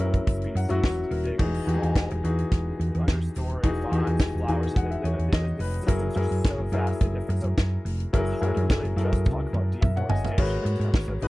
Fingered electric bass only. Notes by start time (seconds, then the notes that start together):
0.00 F#2
0.27 F#1
0.55 F#2
0.70 F#2
0.83 E1
1.11 D#1
1.39 E1
1.67 E2
1.83 E2
1.96 E1
2.12 E1
2.24 E2
2.52 E1
2.80 E2
2.95 E2
3.08 E2
3.36 D#1
3.64 E1
3.92 E2
4.07 E2
4.20 E1
4.35 E1
4.48 E2
4.76 E1
5.04 E2
5.19 E2
5.33 E2
5.59 F1
5.88 F#1
6.16 F#2
6.31 F#2
6.45 F#1
6.58 F#1
6.72 F#2
7.01 F#1
7.29 F#2
7.44 F#2
7.57 F#2
7.85 F1
8.14 F#1
8.42 F#2
8.57 F#2
8.70 F#1
8.83 F#1
8.96 F#2
9.26 C#2
9.53 F#2
9.83 F#2
10.09 G1
10.38 G#1
10.65 G#2
10.80 G#2
10.94 G#1
11.08 G#1
11.22 G#1